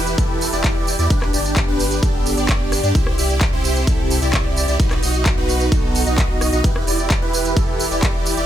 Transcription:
Already playing: E1 E3 E4 G4 B4, impact
0.07 closed hi-hat, tambourine
0.18 E1 E4 G4 A4, kick, closed hi-hat, tambourine
0.41 open hi-hat, tambourine
0.53 E1 E4 G4 D5, closed hi-hat, tambourine
0.64 kick, clap, closed hi-hat, tambourine
0.87 open hi-hat, tambourine
0.99 E2 E4 G4 D5, closed hi-hat, tambourine
1.10 G1 B3 D4 G4 B4, kick, closed hi-hat, tambourine
1.22 cross-stick, clap
1.33 G1 D4 G4 D5, open hi-hat, tambourine
1.45 closed hi-hat, tambourine
1.56 kick, clap, closed hi-hat, tambourine
1.68 G1 D4 G4 B4
1.80 open hi-hat, tambourine
1.91 closed hi-hat, tambourine
2.03 G1 D4 G4 A4, kick, closed hi-hat, tambourine
2.26 open hi-hat, tambourine
2.37 G1 D4 G4 D5, closed hi-hat, tambourine
2.49 kick, clap, closed hi-hat, tambourine
2.72 cross-stick, open hi-hat, tambourine
2.83 G2 D4 G4 D5, closed hi-hat, tambourine
2.95 C2 C3 C4 E4 C5, kick, closed hi-hat, tambourine
3.07 cross-stick
3.18 C2 E4 G4 D5, open hi-hat, tambourine
3.30 closed hi-hat, tambourine
3.41 kick, clap, closed hi-hat, tambourine
3.53 C2 E4 G4 C5
3.64 open hi-hat, tambourine
3.76 closed hi-hat, tambourine
3.87 C2 E4 G4 A4, kick, closed hi-hat, tambourine
4.10 open hi-hat, tambourine
4.22 C2 E4 G4 D5, closed hi-hat, tambourine
4.33 kick, clap, closed hi-hat, tambourine
4.57 open hi-hat, tambourine
4.68 C2 E4 G4 D5, closed hi-hat, tambourine
4.80 B1 B3 D#4 F#4 B4, kick, closed hi-hat, tambourine
4.91 cross-stick, clap, closed hi-hat
5.03 B1 D#4 F#4 D#5, open hi-hat, tambourine
5.14 closed hi-hat, tambourine
5.26 kick, clap, closed hi-hat, tambourine
5.37 B1 D#4 F#4 B4
5.49 open hi-hat, tambourine
5.60 closed hi-hat, tambourine
5.72 B1 D#4 F#4 A4, kick, closed hi-hat, tambourine
5.95 open hi-hat, tambourine
6.06 B1 D#4 F#4 D#5, closed hi-hat, tambourine
6.18 kick, clap, closed hi-hat, tambourine
6.41 cross-stick, open hi-hat, tambourine
6.53 B1 D#4 F#4 D#5, closed hi-hat, tambourine
6.64 E1 E3 E4 G4 B4, kick, closed hi-hat, tambourine
6.76 cross-stick
6.87 E1 E4 G4 D5, open hi-hat, tambourine
6.99 closed hi-hat, tambourine
7.10 kick, clap, closed hi-hat, tambourine
7.22 E1 E4 G4 B4
7.33 open hi-hat, tambourine
7.45 closed hi-hat, tambourine
7.56 E1 E4 G4 A4, kick, closed hi-hat, tambourine
7.80 open hi-hat, tambourine
7.91 E1 E4 G4 D5, closed hi-hat, tambourine
8.03 kick, clap, closed hi-hat, tambourine
8.26 open hi-hat, tambourine
8.37 E1 E4 G4 D5, closed hi-hat, tambourine

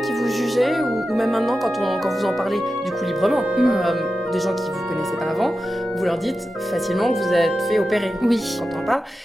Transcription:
Already playing: D#4 G#4 G#5 A#5
0.19 C3
0.62 D#4 F5 F6
1.08 B2 C#4 D#5 G#5 D#6
1.55 C#4
2.01 B2 B4
2.45 C#4 C#5 C#6
2.90 A#2 C5 D#5 C6
3.36 F#3
3.81 A#2
4.26 F#3 A#4 A#5
4.73 A#2 C#5
5.18 F#3 F5
5.64 A#2 F#5
6.09 F#3 F5
6.55 A#2 G3 C5 D#5 C6
7.00 G3 G5
7.48 A#2
7.92 G3 A#4 A#5
8.38 G#2 F3 C#4 C#5 F5
8.87 F3

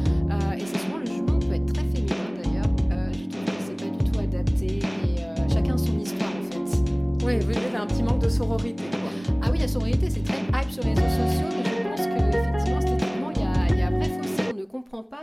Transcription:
0.04 D#2 F#3 A#3 C#4, kick, closed hi-hat
0.09 F4
0.41 closed hi-hat
0.60 snare, closed hi-hat
0.74 snare, closed hi-hat
1.05 D#2 F#3 A#3 C#4, closed hi-hat
1.10 F4
1.28 C#2, kick, closed hi-hat
1.41 closed hi-hat
1.75 closed hi-hat
1.96 closed hi-hat
2.08 snare, closed hi-hat
2.42 G#1 G#2 F#3 A#3 C#4, closed hi-hat
2.47 D#4
2.63 kick, closed hi-hat
2.78 kick, closed hi-hat
3.13 closed hi-hat
3.33 snare, closed hi-hat
3.47 snare, closed hi-hat
3.79 G#2 F#3 A#3 C#4, closed hi-hat
3.84 D#4
4.01 G#1, kick, closed hi-hat
4.14 closed hi-hat
4.47 kick, closed hi-hat
4.69 closed hi-hat
4.81 snare, closed hi-hat
5.04 kick
5.17 closed hi-hat
5.34 C#2 G#2 F#3 A#3 C#4, closed hi-hat
5.39 D#4
5.49 D#2 F#3 A#3 C#4, kick, closed hi-hat
5.54 F4
5.86 closed hi-hat
6.05 snare, closed hi-hat
6.20 snare, closed hi-hat
6.50 D#2 F#3 A#3 C#4, closed hi-hat
6.55 F4
6.73 C#2, kick, closed hi-hat
6.87 closed hi-hat
7.20 closed hi-hat
7.41 closed hi-hat
7.54 snare, closed hi-hat
7.87 G#1 G#2 F#3 A#3 C#4, closed hi-hat
7.92 D#4
8.09 kick, closed hi-hat
8.24 kick, closed hi-hat
8.43 closed hi-hat
8.59 closed hi-hat
8.78 snare, closed hi-hat
8.92 snare, closed hi-hat
9.11 closed hi-hat
9.24 G#2 F#3 A#3 C#4, kick, closed hi-hat
9.29 D#4
9.46 G#1, kick, closed hi-hat
9.60 closed hi-hat
9.80 closed hi-hat
9.93 kick, closed hi-hat
10.14 closed hi-hat
10.27 snare, closed hi-hat
10.49 kick
10.62 closed hi-hat
10.80 C#2 G#2 F#3 A#3 C#4, closed hi-hat
10.85 D#4
10.95 D#2 F#3 A#3 C#4 F#4, kick, closed hi-hat, crash
11.00 F5
11.32 closed hi-hat
11.51 snare, closed hi-hat
11.65 A#4, snare, closed hi-hat
11.85 G#4
11.96 D#2 F#3 A#3 C#4 F#4, closed hi-hat
12.01 F5
12.19 C#2, kick, closed hi-hat
12.32 A#4, closed hi-hat
12.54 G#4
12.66 F#4, closed hi-hat
12.87 closed hi-hat
12.99 snare, closed hi-hat
13.33 G#1 G#2 F#3 A#3 C#4, closed hi-hat
13.38 D#4
13.54 kick, closed hi-hat
13.69 F#4, kick, closed hi-hat
14.04 closed hi-hat
14.23 snare, closed hi-hat
14.38 A#4, snare, closed hi-hat

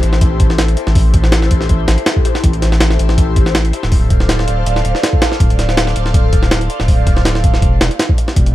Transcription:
Already playing: E4 G4 A4 C5
0.03 A1, closed hi-hat
0.13 snare
0.21 kick, closed hi-hat
0.40 kick, closed hi-hat
0.50 snare
0.58 snare, closed hi-hat
0.68 closed hi-hat
0.77 closed hi-hat
0.87 A1, snare
0.95 E4 G4 A4 C5, kick, open hi-hat
1.14 kick, closed hi-hat
1.24 snare
1.32 snare, closed hi-hat
1.42 snare
1.51 A1, kick, closed hi-hat
1.61 snare
1.69 A1, kick, closed hi-hat
1.88 A1, snare, closed hi-hat
1.98 closed hi-hat
2.06 snare, closed hi-hat
2.16 kick
2.25 closed hi-hat
2.35 snare
2.44 A1 E4 G4 A4 C5, kick, closed hi-hat
2.53 closed hi-hat
2.62 snare, closed hi-hat
2.72 snare
2.80 snare, closed hi-hat
2.90 snare
2.99 A1, closed hi-hat
3.09 snare
3.18 kick, closed hi-hat
3.36 kick, closed hi-hat
3.46 snare
3.55 snare, closed hi-hat
3.65 closed hi-hat
3.73 closed hi-hat
3.83 D1, snare
3.92 A4 C5 D5 F5, kick, open hi-hat
4.10 kick, closed hi-hat
4.20 snare
4.29 snare, closed hi-hat
4.39 snare
4.48 D1, closed hi-hat
4.66 D1, closed hi-hat
4.76 snare
4.85 D1, closed hi-hat
4.95 snare
5.03 snare, closed hi-hat
5.13 kick
5.22 snare, closed hi-hat
5.32 snare
5.40 D1 A4 C5 D5 F5, kick, closed hi-hat
5.50 closed hi-hat
5.59 snare, closed hi-hat
5.69 snare
5.77 snare, closed hi-hat
5.87 snare
5.96 D1, closed hi-hat
6.06 snare
6.14 kick, closed hi-hat
6.33 kick, closed hi-hat
6.43 snare
6.51 snare, closed hi-hat
6.61 closed hi-hat
6.70 closed hi-hat
6.80 D1, snare
6.88 A4 C5 D5 F5, kick, open hi-hat
7.07 kick, closed hi-hat
7.17 snare
7.25 snare, closed hi-hat
7.35 snare
7.44 D1, kick, closed hi-hat
7.54 snare
7.62 E1, kick, closed hi-hat
7.81 E1, snare, closed hi-hat
7.91 closed hi-hat
7.99 snare, closed hi-hat
8.09 kick
8.18 closed hi-hat
8.28 snare
8.36 E1 B3 D4 E4 G4, kick, closed hi-hat
8.46 closed hi-hat

